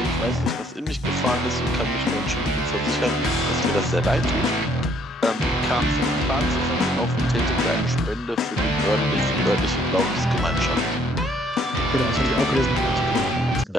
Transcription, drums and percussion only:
0.04 kick, open hi-hat
0.46 snare, open hi-hat
0.87 kick, open hi-hat
1.26 snare, open hi-hat
1.67 kick, open hi-hat
2.07 snare, open hi-hat
2.26 kick
2.46 kick, open hi-hat
2.87 snare
3.06 snare
3.25 kick, crash
3.64 snare, crash
4.04 kick, crash
4.24 kick
4.44 snare, crash
4.83 kick, crash
5.23 snare, crash
5.43 kick
5.63 crash
5.82 kick
6.02 snare, crash
6.22 kick
6.41 kick, crash
6.80 snare, crash
7.19 kick, crash
7.39 kick
7.58 snare, crash
7.98 kick, crash
8.38 snare, crash
8.58 kick
8.78 snare
8.97 high tom
9.18 mid tom
9.38 floor tom
9.58 kick, crash
9.99 snare, crash
10.37 kick, crash
10.57 kick
10.77 snare, crash
11.17 kick, crash
11.57 snare, crash
11.77 kick
11.98 crash
12.17 kick
12.38 snare, crash
12.57 kick
12.77 kick, crash
13.15 snare, crash
13.55 kick, crash

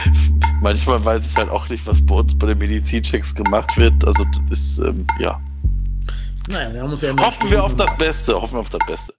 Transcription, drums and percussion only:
0.44 low woodblock
1.36 low woodblock
3.46 low woodblock
3.69 low woodblock
4.15 low woodblock
5.09 low woodblock
7.18 low woodblock
7.41 low woodblock
7.87 low woodblock
8.80 low woodblock

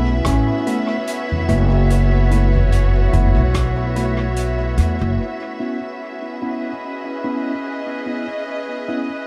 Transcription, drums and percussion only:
0.25 kick, cross-stick, closed hi-hat
0.67 closed hi-hat
1.07 closed hi-hat
1.32 mid tom
1.49 closed hi-hat
1.90 closed hi-hat
2.31 closed hi-hat
2.56 mid tom
2.72 closed hi-hat
3.13 closed hi-hat, mid tom
3.54 kick, cross-stick, closed hi-hat
3.96 closed hi-hat
4.36 closed hi-hat
4.78 closed hi-hat

